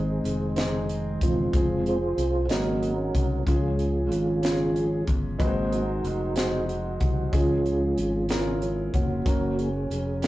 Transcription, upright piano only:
0.00 0.53 G#2 soft
0.00 0.46 C4 medium
0.00 0.43 D#4 medium
0.00 0.44 G#4 medium
0.56 1.39 C4 medium
0.56 1.40 D#4 medium
0.56 1.40 G#4 medium
1.52 2.35 C4 soft
1.52 2.36 F4 soft
1.52 2.36 G#4 medium
2.49 3.42 G#2 medium
2.49 3.32 G#3 medium
2.49 3.33 C#4 medium
2.49 3.33 D#4 medium
2.49 3.33 F#4 soft
2.49 3.33 A#4 medium
3.46 4.39 C#3 soft
3.46 4.29 C#4 medium
3.46 4.29 F4 medium
3.46 4.30 G#4 medium
4.42 5.25 C#4 medium
4.42 5.26 F4 medium
4.42 5.26 G#4 medium
5.38 6.32 G#2 medium
5.38 6.22 G#3 medium
5.38 6.22 C4 medium
5.38 6.22 D#4 medium
5.38 6.22 F#4 medium
5.38 5.46 B4 medium
5.47 6.26 C5 medium
6.35 7.18 G#3 medium
6.35 7.19 C4 medium
6.35 7.19 D#4 medium
6.35 7.19 F#4 medium
6.35 7.20 C5 medium
7.32 8.25 C#3 soft
7.32 8.15 C#4 medium
7.32 7.39 D#4 soft
7.32 8.16 G#4 medium
7.39 8.19 F4 soft
8.29 9.12 C#4 medium
8.29 8.36 E4 medium
8.29 9.13 A#4 medium
8.36 9.16 F4 medium
9.25 10.08 C#4 medium
9.25 10.09 F#4 medium
9.25 10.09 A#4 medium
10.22 10.27 C#4 medium
10.22 10.27 F#4 medium
10.22 10.27 A#4 medium

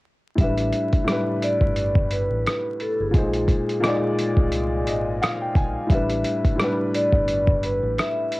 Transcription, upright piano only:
0.35 0.86 A2 medium
0.35 0.87 G3 medium
0.41 0.88 D4 medium
0.41 0.90 B4 medium
1.04 2.01 A2 medium
1.04 2.02 G3 medium
1.09 2.03 D4 medium
1.09 2.05 B4 medium
3.11 3.61 A#2 medium
3.11 3.62 G#3 medium
3.16 3.64 D#4 medium
3.16 3.65 C5 medium
3.80 4.77 A#2 medium
3.80 4.78 G#3 medium
3.85 4.79 D#4 medium
3.85 4.81 D5 loud
4.87 5.19 D#5 medium
5.22 5.40 F5 medium
5.41 5.55 G5 medium
5.56 5.88 G#5 medium
5.87 6.37 A2 medium
5.87 6.38 G3 medium
5.92 6.40 D4 medium
5.92 6.41 B4 medium
6.56 7.53 A2 medium
6.56 7.54 G3 medium
6.61 7.55 D4 medium
6.61 7.57 B4 medium

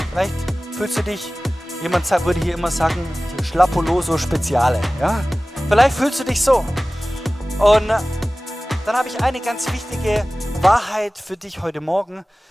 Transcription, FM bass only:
0.14 0.23 E1 loud
0.24 0.47 E1 loud
2.18 2.40 E1 loud
2.81 2.89 E1 medium
2.90 3.27 E1 loud
4.02 4.10 E1 loud
4.11 4.34 E1 loud
4.35 4.82 E2 loud
4.84 5.31 D2 loud
5.56 5.93 D2 loud
6.68 6.76 E1 loud
6.77 7.14 E1 loud
7.89 7.97 E1 loud
7.98 8.21 E1 loud
9.92 10.14 E1 loud
10.55 10.63 E1 loud
10.64 10.76 E1 loud

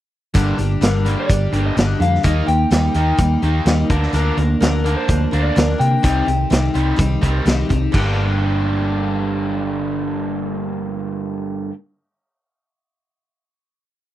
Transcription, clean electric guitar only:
0.84 1.19 A#4 medium
1.20 1.66 D5 medium
1.66 2.01 D#5 medium
2.01 2.22 F5 medium
2.25 2.47 D#5 medium
2.48 2.71 G5 medium
2.72 3.86 G5 medium
4.61 4.94 A#4 medium
4.96 5.42 C5 medium
5.43 5.76 D5 medium
5.79 7.42 G5 medium

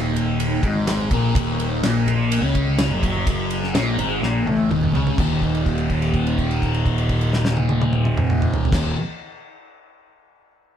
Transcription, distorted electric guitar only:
0.00 0.62 D#2 medium
0.00 0.62 D#3 loud
0.63 1.10 G#2 loud
0.63 1.10 G#3 loud
1.12 1.34 A#2 medium
1.12 1.35 A#3 medium
1.35 1.82 D#2 medium
1.35 1.82 D#3 medium
1.83 2.42 A#2 medium
1.83 2.42 A#3 medium
2.43 2.90 C#3 loud
2.43 2.90 C#4 loud
2.91 3.26 F#2 medium
2.91 3.26 F#3 loud
3.29 3.75 F#2 medium
3.29 3.75 F#3 loud
3.74 3.97 A#2 medium
3.74 3.98 A#3 medium
3.98 4.21 G#2 medium
3.98 4.22 G#3 medium
4.22 4.45 A#2 medium
4.22 4.46 A#3 medium
4.47 4.70 A2 medium
4.47 4.70 A3 loud
4.70 4.93 D#2 medium
4.70 4.94 D#3 medium
4.94 5.17 C#3 medium
4.94 5.18 C#4 medium
5.18 8.68 D#2 medium
5.18 8.70 A#2 loud
5.18 8.71 D#3 medium
8.71 8.93 D#2 medium
8.71 8.94 A#2 medium
8.71 8.95 D#3 loud

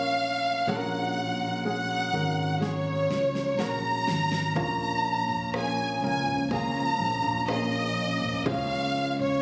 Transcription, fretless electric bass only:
0.00 0.63 A#1 medium
0.67 2.09 A#1 medium
2.13 3.06 G#1 medium
3.10 3.58 C#2 medium
3.58 4.04 A#1 medium
4.08 4.53 G#1 medium
4.56 5.98 A#1 medium
6.02 6.96 C#2 medium
7.00 8.42 A#1 medium
8.46 9.41 C#2 loud

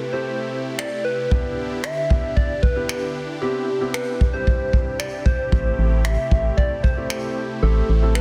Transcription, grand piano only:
0.13 0.77 A3 medium
0.13 0.77 C4 medium
0.13 0.77 E4 medium
0.13 0.77 G4 medium
1.31 1.79 B3 medium
1.31 1.79 D4 medium
1.31 1.79 E4 medium
1.31 1.80 G4 medium
2.10 2.50 B3 medium
2.10 2.50 D4 medium
2.10 2.50 E4 medium
2.10 2.50 G4 medium
2.76 3.16 B3 medium
2.76 3.16 D4 medium
2.76 3.16 E4 medium
2.76 3.16 G4 medium
3.42 3.66 B3 medium
3.42 3.66 C4 medium
3.42 3.66 E4 medium
3.42 3.66 G4 medium
3.81 4.13 B3 medium
3.81 4.13 C4 medium
3.81 4.13 E4 medium
3.81 4.13 G4 medium
4.34 4.98 G3 medium
4.34 4.98 C4 medium
4.34 4.98 E4 medium
4.34 4.98 G4 medium
5.52 6.00 A3 medium
5.52 6.00 C4 medium
5.52 6.00 E4 medium
5.52 6.01 G4 medium
6.31 6.71 A3 medium
6.31 6.71 C4 medium
6.31 6.71 E4 medium
6.31 6.71 G4 medium
6.97 7.37 A3 medium
6.97 7.37 C4 medium
6.97 7.37 E4 medium
6.97 7.37 G4 medium
7.62 7.87 A3 medium
7.62 7.87 C4 medium
7.62 7.87 E4 medium
7.62 7.87 G4 medium
8.02 8.20 A3 medium
8.02 8.20 C4 medium
8.02 8.20 E4 medium
8.02 8.20 A4 medium

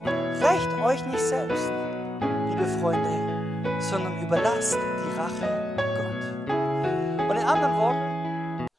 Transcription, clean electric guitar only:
0.00 0.39 E3 medium
0.05 0.41 B2 medium
0.40 1.12 E3 soft
0.78 1.45 B3 soft
1.13 1.49 E3 medium
1.50 2.21 B2 medium
1.50 1.83 F#3 soft
1.50 2.17 B3 soft
1.50 2.18 D#4 soft
1.50 2.18 F#4 medium
1.85 2.16 F#3 soft
2.21 4.31 A2 medium
2.21 2.55 E3 soft
2.21 2.93 C#4 medium
2.21 4.00 E4 soft
2.57 3.27 E3 medium
2.94 3.63 C#4 soft
3.28 4.35 E3 medium
3.64 4.31 C#4 soft
4.01 4.31 E4 soft
4.36 6.11 B2 medium
4.36 4.70 F#3 soft
4.36 5.05 A3 soft
4.36 6.44 D#4 medium
4.36 6.44 A4 medium
4.71 5.40 F#3 medium
5.06 6.47 A3 soft
5.41 6.43 F#3 medium
5.76 6.12 A2 medium
6.12 6.47 B2 soft
6.47 6.83 C#3 medium
6.84 7.53 E3 medium
7.19 7.89 C#4 medium
7.54 8.68 E3 medium
7.90 8.56 C#4 medium
8.25 8.56 E4 soft
8.59 8.68 B2 medium

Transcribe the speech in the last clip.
Rächt euch nicht selbst, liebe Freunde, sondern überlasst die Rache Gott. Und in anderen Worten